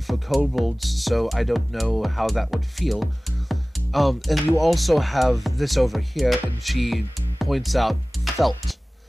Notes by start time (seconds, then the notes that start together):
0.09 kick
0.34 A#1, closed hi-hat
0.58 kick
0.83 A#1, closed hi-hat
1.07 kick
1.31 A#1, closed hi-hat
1.56 kick
1.80 A#1, closed hi-hat
2.05 kick
2.29 A#1, closed hi-hat
2.53 kick
2.78 A#1, closed hi-hat
2.91 closed hi-hat
3.02 kick
3.27 A#1, closed hi-hat
3.51 kick
3.75 A#1, closed hi-hat
4.00 kick
4.24 A#1, closed hi-hat
4.38 clap
4.48 kick
4.73 A#1, closed hi-hat
4.97 kick
5.22 A#1, closed hi-hat
5.46 kick
5.70 A#1, closed hi-hat
5.95 kick
6.19 A#1, closed hi-hat
6.33 clap
6.44 kick
6.68 A#1, closed hi-hat
6.92 kick
7.17 A#1, closed hi-hat
7.41 kick
7.66 A#1, closed hi-hat
7.90 kick
8.14 A#1, closed hi-hat
8.28 clap
8.39 kick
8.63 A#1, closed hi-hat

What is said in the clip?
for kobolds, so I don't know how that would feel. Um, and you also have this over here, and she points out felt.